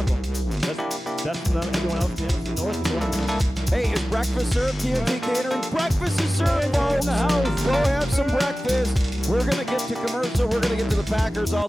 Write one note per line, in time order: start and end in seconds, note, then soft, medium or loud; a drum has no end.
0.07 0.61 C2 medium
0.07 4.48 C3 medium
0.07 11.62 A#3 medium
0.07 4.48 E4 medium
0.07 kick loud
0.07 closed hi-hat medium
0.07 cabasa soft
0.24 closed hi-hat soft
0.24 cabasa soft
0.35 cabasa medium
0.51 closed hi-hat soft
0.51 cabasa soft
0.54 closed hi-hat soft
0.57 closed hi-hat soft
0.60 snare loud
0.60 closed hi-hat soft
0.60 cabasa soft
0.63 closed hi-hat medium
0.78 0.95 A#3 loud
0.78 0.95 D4 loud
0.78 0.95 E4 loud
0.78 0.95 G4 loud
0.78 cabasa soft
0.91 open hi-hat medium
0.91 cabasa medium
1.06 1.23 A#3 medium
1.06 1.23 D4 medium
1.06 1.23 E4 medium
1.06 1.23 G4 loud
1.06 cabasa soft
1.18 closed hi-hat medium
1.18 cabasa medium
1.33 snare soft
1.33 closed hi-hat medium
1.33 cabasa soft
1.45 1.60 C2 loud
1.45 kick medium
1.45 cabasa medium
1.62 2.15 C2 medium
1.62 snare medium
1.62 closed hi-hat soft
1.62 cabasa soft
1.73 snare loud
1.73 closed hi-hat medium
1.73 cabasa medium
1.89 closed hi-hat soft
1.89 cabasa soft
1.92 closed hi-hat soft
1.98 closed hi-hat soft
2.00 kick loud
2.00 snare soft
2.00 closed hi-hat soft
2.00 cabasa medium
2.16 2.28 C2 loud
2.16 closed hi-hat medium
2.16 cabasa soft
2.29 2.55 A#1 medium
2.29 kick loud
2.29 closed hi-hat medium
2.29 cabasa medium
2.45 closed hi-hat soft
2.45 cabasa soft
2.57 3.11 E2 loud
2.57 cabasa medium
2.73 closed hi-hat soft
2.73 cabasa soft
2.84 snare loud
2.84 closed hi-hat medium
2.84 cabasa medium
3.01 3.25 A#3 loud
3.01 3.25 D4 medium
3.01 3.25 E4 medium
3.01 3.25 A4 loud
3.01 closed hi-hat soft
3.01 cabasa soft
3.12 3.39 C2 loud
3.12 snare medium
3.12 open hi-hat soft
3.12 cabasa medium
3.19 snare soft
3.23 snare soft
3.23 open hi-hat soft
3.28 3.38 A#3 loud
3.28 3.38 D4 medium
3.28 3.38 E4 medium
3.28 3.38 A4 loud
3.28 closed hi-hat soft
3.28 open hi-hat medium
3.28 cabasa soft
3.40 3.82 C2 medium
3.40 kick loud
3.40 closed hi-hat medium
3.40 cabasa medium
3.56 snare soft
3.56 closed hi-hat medium
3.56 cabasa soft
3.67 kick loud
3.67 cabasa medium
3.84 4.30 C2 medium
3.84 3.94 A#3 medium
3.84 3.94 D4 medium
3.84 3.94 E4 medium
3.84 3.94 G4 medium
3.84 kick medium
3.84 closed hi-hat soft
3.84 cabasa soft
3.95 snare loud
3.95 closed hi-hat medium
3.95 cabasa medium
4.12 closed hi-hat soft
4.12 cabasa soft
4.23 open hi-hat medium
4.23 cabasa loud
4.30 4.50 B1 medium
4.39 closed hi-hat medium
4.39 cabasa soft
4.51 5.05 G1 medium
4.51 8.93 F3 medium
4.51 8.93 G4 medium
4.51 kick loud
4.51 closed hi-hat medium
4.51 crash medium
4.51 cabasa medium
4.67 closed hi-hat soft
4.67 cabasa soft
4.80 cabasa medium
4.95 5.12 A#3 medium
4.95 closed hi-hat soft
4.95 cabasa soft
5.07 snare loud
5.07 closed hi-hat medium
5.07 cabasa medium
5.23 5.39 A#3 loud
5.23 5.39 D4 medium
5.23 5.39 F4 medium
5.23 5.39 A4 loud
5.23 closed hi-hat soft
5.23 cabasa soft
5.35 open hi-hat medium
5.35 cabasa medium
5.51 5.67 A#3 medium
5.51 5.67 D4 medium
5.51 5.67 F4 medium
5.51 5.67 A4 loud
5.51 cabasa soft
5.63 closed hi-hat medium
5.63 cabasa medium
5.79 snare soft
5.79 closed hi-hat medium
5.79 cabasa soft
5.90 6.04 G1 loud
5.90 kick loud
5.90 cabasa medium
6.07 6.60 G2 medium
6.07 snare medium
6.07 closed hi-hat soft
6.07 cabasa soft
6.18 snare loud
6.18 closed hi-hat medium
6.18 cabasa soft
6.34 closed hi-hat soft
6.34 cabasa soft
6.46 6.56 C4 medium
6.46 kick loud
6.46 snare soft
6.46 open hi-hat medium
6.46 cabasa medium
6.62 6.72 G2 loud
6.62 6.70 C4 medium
6.62 closed hi-hat medium
6.62 cabasa soft
6.74 7.00 F1 loud
6.74 6.93 A#3 medium
6.74 kick loud
6.74 closed hi-hat medium
6.74 cabasa medium
6.90 closed hi-hat soft
6.90 cabasa soft
7.01 7.55 A#1 medium
7.01 cabasa loud
7.17 7.25 A#3 medium
7.17 closed hi-hat soft
7.17 cabasa soft
7.29 7.40 A#3 medium
7.29 snare loud
7.29 closed hi-hat medium
7.29 cabasa medium
7.45 7.69 A#3 loud
7.45 7.69 D4 medium
7.45 7.69 F4 loud
7.45 7.69 A#4 loud
7.45 closed hi-hat soft
7.45 cabasa soft
7.57 7.83 G1 loud
7.57 snare soft
7.57 open hi-hat medium
7.57 cabasa medium
7.61 snare soft
7.65 snare soft
7.69 snare soft
7.73 7.83 A#3 loud
7.73 7.83 D4 loud
7.73 7.83 F4 loud
7.73 7.83 A#4 loud
7.73 snare soft
7.73 cabasa soft
7.79 snare soft
7.82 8.11 F1 loud
7.82 kick loud
7.82 snare soft
7.82 closed hi-hat medium
7.82 cabasa medium
8.01 snare soft
8.01 closed hi-hat medium
8.01 cabasa soft
8.12 8.68 D4 medium
8.12 kick loud
8.12 cabasa loud
8.28 kick medium
8.28 closed hi-hat soft
8.28 cabasa soft
8.40 snare loud
8.40 closed hi-hat medium
8.40 cabasa medium
8.56 closed hi-hat soft
8.56 cabasa soft
8.59 closed hi-hat soft
8.65 8.95 C2 loud
8.65 closed hi-hat soft
8.65 cabasa medium
8.69 closed hi-hat soft
8.69 open hi-hat medium
8.74 closed hi-hat soft
8.78 closed hi-hat soft
8.85 closed hi-hat medium
8.85 cabasa soft
8.96 9.50 C2 loud
8.96 11.62 C3 medium
8.96 11.62 E4 medium
8.96 kick loud
8.96 closed hi-hat medium
8.96 cabasa medium
9.01 closed hi-hat medium
9.04 closed hi-hat medium
9.08 closed hi-hat soft
9.08 cabasa soft
9.12 closed hi-hat soft
9.15 closed hi-hat soft
9.21 closed hi-hat soft
9.21 cabasa loud
9.40 closed hi-hat soft
9.40 cabasa soft
9.52 snare loud
9.52 closed hi-hat medium
9.52 cabasa medium
9.67 9.84 A#3 loud
9.67 9.84 D4 medium
9.67 9.84 E4 loud
9.67 9.84 G4 loud
9.67 closed hi-hat soft
9.67 cabasa soft
9.79 open hi-hat medium
9.79 cabasa loud
9.95 10.12 A#3 loud
9.95 10.12 D4 medium
9.95 10.12 E4 medium
9.95 10.12 G4 loud
9.95 cabasa soft
10.07 closed hi-hat medium
10.07 cabasa medium
10.23 snare soft
10.23 closed hi-hat medium
10.23 cabasa soft
10.35 10.48 C2 loud
10.35 kick loud
10.35 cabasa loud
10.51 11.04 C2 medium
10.51 snare medium
10.51 closed hi-hat soft
10.51 cabasa soft
10.62 snare loud
10.62 closed hi-hat medium
10.62 cabasa soft
10.79 closed hi-hat soft
10.79 cabasa soft
10.90 kick loud
10.90 snare soft
10.90 open hi-hat medium
10.90 cabasa loud
11.07 11.17 C2 loud
11.07 closed hi-hat medium
11.07 cabasa soft
11.18 11.44 A#1 loud
11.18 kick loud
11.18 closed hi-hat medium
11.18 cabasa medium
11.34 closed hi-hat soft
11.34 cabasa soft
11.46 11.62 E2 loud
11.46 cabasa loud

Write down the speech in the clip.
of them. That's best than them, everyone else in the NFC North and going on to the playoffs. Hey, is breakfast served? TNT Catering. Breakfast is served, TNT folks. in the house. Go have some breakfast. We're gonna get to commercial. We're gonna get to the Packers all